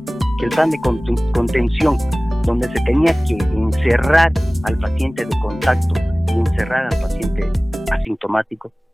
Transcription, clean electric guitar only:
0.08 0.18 F#4 medium
0.08 0.17 D5 medium
0.40 0.50 D4 medium
0.40 0.49 B4 medium
0.53 0.67 C4 medium
0.53 0.66 A4 medium
0.85 0.99 C4 medium
0.85 0.98 G4 loud
1.17 1.31 C4 medium
1.17 1.30 A4 medium
1.49 1.63 E4 medium
1.49 1.62 C5 medium
1.81 1.95 G4 medium
1.81 1.94 E5 medium
1.99 2.09 E4 medium
1.99 2.09 C5 medium
2.31 2.41 F#4 medium
2.31 2.41 D5 medium
2.63 2.73 G4 medium
2.63 2.73 E5 medium
3.08 3.22 F#4 medium
3.08 3.22 D5 medium
3.40 3.54 C4 medium
3.40 3.54 A4 loud
3.72 3.86 E4 medium
3.72 3.85 C5 medium
4.04 4.18 F#4 medium
4.04 4.17 D5 medium
4.36 4.50 G4 medium
4.36 4.49 E5 medium
4.86 4.97 E4 medium
4.86 4.96 C5 medium
5.18 5.28 F#4 medium
5.18 5.28 D5 medium
5.50 5.60 E4 medium
5.50 5.60 C5 medium
5.64 5.78 E4 medium
5.64 5.77 B4 medium
5.96 6.09 B3 medium
5.96 6.09 G4 loud
6.28 6.41 C4 medium
6.28 6.41 A4 medium
6.59 6.73 E4 medium
6.59 6.73 B4 medium
6.91 7.05 G4 medium
6.91 7.05 E5 medium
7.10 7.20 D4 medium
7.10 7.19 B4 medium
7.42 7.52 F#4 medium
7.42 7.51 D5 medium
7.74 7.84 G4 medium
7.74 7.83 E5 medium

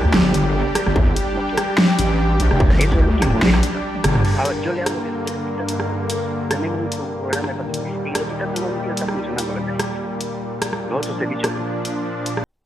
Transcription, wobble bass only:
0.04 0.12 D2 loud
0.14 0.33 G1 loud
0.34 0.64 G1 loud
0.86 0.94 G1 loud
0.96 1.15 G1 loud
1.99 2.38 A1 loud
2.40 2.49 A#1 loud
2.51 2.70 F1 loud
2.71 2.90 G1 loud
2.92 3.31 D2 loud
3.33 3.41 D2 loud
3.43 3.62 A#1 loud
4.04 4.23 G1 loud

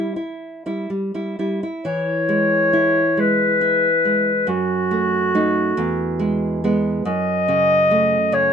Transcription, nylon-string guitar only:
0.00 0.14 G3 soft
0.00 0.14 E4 soft
0.16 0.65 E4 soft
0.66 0.88 G3 soft
0.66 0.88 E4 soft
0.90 1.13 G3 soft
1.14 1.37 G3 soft
1.14 1.37 E4 soft
1.39 1.60 G3 soft
1.39 1.61 E4 soft
1.63 1.85 E4 soft
1.85 4.45 E3 soft
2.29 3.01 G#3 soft
2.73 3.45 E4 soft
3.17 3.88 G#3 soft
3.61 4.31 E4 soft
4.05 4.48 G#3 soft
4.47 5.73 F#2 soft
4.91 5.33 A3 soft
5.35 5.73 A3 soft
5.35 5.74 D#4 soft
5.77 7.02 E2 medium
6.19 6.63 G#3 soft
6.64 7.02 G#3 soft
6.64 7.03 B3 soft
7.05 8.53 F#2 soft
7.48 8.16 C#3 soft
7.91 8.53 A3 soft
8.32 8.53 C#3 soft

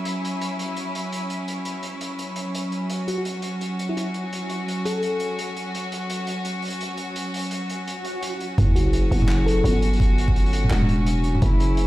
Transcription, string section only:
0.00 8.54 F#3 medium
0.00 8.54 C#4 medium
0.00 2.88 E4 medium
2.90 8.56 F#4 medium
8.59 11.87 F#3 medium
8.59 11.87 C#4 medium
8.59 11.42 F#4 medium
11.42 11.87 E4 medium

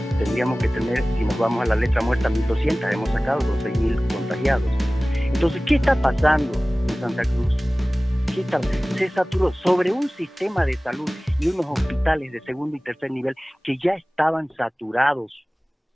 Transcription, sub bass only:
0.61 0.79 B1 loud
0.96 1.18 F#1 medium
1.16 1.29 B1 medium
1.66 1.84 B1 loud
1.86 2.67 B1 medium
3.05 3.23 F#1 loud
3.40 3.58 B1 loud
3.75 3.97 F#1 medium
3.95 4.08 B1 medium
4.45 4.62 B1 medium
4.64 5.46 B1 medium
5.69 5.82 B1 medium
5.83 6.05 B1 loud
6.04 6.17 F#1 loud
6.19 6.37 B1 loud
6.54 6.76 F#1 medium
6.74 6.87 B1 medium
7.23 7.41 B1 medium
7.44 8.25 B1 medium
8.63 8.81 F#1 medium
11.78 12.10 B1 medium

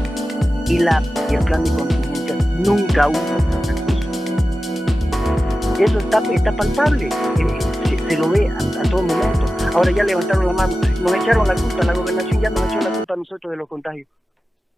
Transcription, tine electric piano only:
0.00 1.13 A3 medium
0.00 1.13 B3 medium
0.00 1.13 D4 medium
1.16 1.38 A3 loud
1.16 1.38 B3 medium
1.16 1.38 D4 loud
1.40 3.11 F#3 medium
1.40 3.11 B3 medium
1.40 3.12 E4 medium
3.14 3.36 F#3 medium
3.14 3.36 B3 medium
3.14 3.36 E4 loud
5.12 5.34 A3 loud
5.12 5.34 B3 medium
5.12 5.35 E4 medium
5.12 5.35 F#4 loud
5.37 7.08 A3 medium
5.37 7.08 B3 medium
5.37 7.08 E4 medium
5.37 7.08 F#4 medium
7.11 7.33 A3 loud
7.11 7.33 B3 medium
7.11 7.33 E4 medium
7.11 7.33 F#4 loud
7.35 9.06 B3 medium
7.35 9.06 E4 medium
9.09 9.31 A3 loud
9.09 9.31 B3 medium
9.09 9.31 E4 medium
9.09 9.31 F#4 loud
9.34 11.05 E4 medium
9.34 11.05 F#4 medium
11.07 11.29 A3 loud
11.07 11.30 E4 medium
11.07 11.30 F#4 loud
11.32 12.54 A3 medium
11.32 12.54 E4 medium
11.32 12.54 F#4 medium
12.56 13.04 A3 loud
12.56 13.04 E4 medium
12.56 13.04 A4 loud

